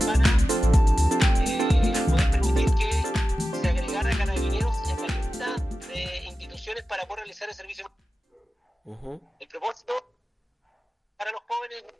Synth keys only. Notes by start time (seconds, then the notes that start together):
0.01 C4 D4 F4 A4
0.49 C4 D4 F4 A4
1.11 C4 D4 F4 A4
1.59 C4 D4 F4 A4
1.94 C4 D4 F4 A4
2.56 C4 D4 F4 A4
3.04 C4 D4 F4 A4
3.53 C4 D4 F4 C5
3.88 C4 D4 F4 A4
4.36 C4 D4 F4 A4
4.98 C4 D4 F4 A4
5.46 C4 D4 F4 A4
5.81 C4 D4 F4 A4
6.43 C4 D4 F4 A4
6.92 C4 D4 F4 A4
7.40 C4 D4 F4 C5
8.24 C4 D4 F4 C5